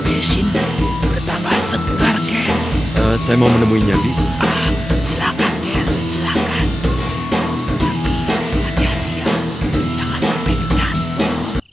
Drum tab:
HH |o-o-o-o-o-o-o-o-|o-o-o-o-o-o-o-o-|o-o-o-o-o-o-o-o-|o-o-o-o-o-o-o-o-|
SD |----o-------o---|----oo------o---|----o----o--o---|----oo---o--o---|
BD |o-o---o-o------o|o-----o-o------o|o-o---o-o------o|o-----o-o------o|

HH |o-o-o-o-o-o-o-o-|o-o-o-o-o-o-o-o-|
SD |----oo---o--o---|----o-------o---|
BD |o-o---o-o------o|o-----o-o------o|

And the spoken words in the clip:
Mesin bertambah segar, Ger. Uh, saya mau menemuinya, Bi. Ah, silakan, Ger. Silakan. Tapi hati-hati ya. Jangan sampai kecantol.